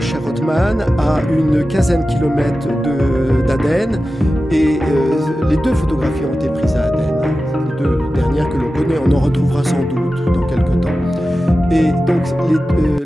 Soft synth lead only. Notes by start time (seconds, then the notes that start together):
Already playing: A#4
0.57 C5
1.18 C#5
1.78 F5
2.39 C#5
3.00 C5
3.30 C5
4.82 A#4
5.42 C5
6.03 C#5
6.63 D#5
7.24 C5
7.84 A#4
8.15 A#4
9.66 A4
10.27 C5
10.87 D#5
11.48 F5
12.09 C#5
12.70 C5